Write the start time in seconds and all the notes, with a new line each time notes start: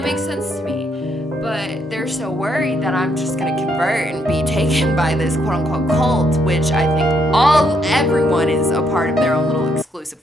0.02 G2 B4
0.37 D4 G#4
0.51 D5
0.66 C3 D5
1.01 D#3
1.31 D#4 C5
1.66 D#3
1.97 C4
2.29 D#3
2.55 C3 D#5
2.71 D#3
2.86 C4
2.99 G4
3.14 D#4
3.28 C5
3.41 D#4 G5
3.57 G4
3.68 D#4 F5
3.85 C5
3.99 D#4
4.14 G4
4.25 D#2 D#5
4.42 C3
4.55 D#3
4.69 C4
4.82 G4 C5
4.96 D#4
5.11 G4
5.23 C4
5.37 G4
5.51 D#4
5.64 G4
5.78 C4
5.89 D#2 D#5
6.05 A#2
6.18 D#3
6.33 A#3
6.46 G4
6.61 D#4
6.73 A#4 G5
6.89 D#4
7.00 A#4 F5
7.17 D#4
7.30 G4
7.43 A#3
7.54 G2 D#5
7.70 G3
7.85 D#3
7.98 A#3
8.09 G4 A#4
8.25 D#4
8.38 G4
8.52 A#3
8.65 G4
8.78 D#4
8.92 G4
9.06 A#3
9.17 C3 D#5
9.33 D#3
9.47 A#3
9.59 G4
9.72 D#4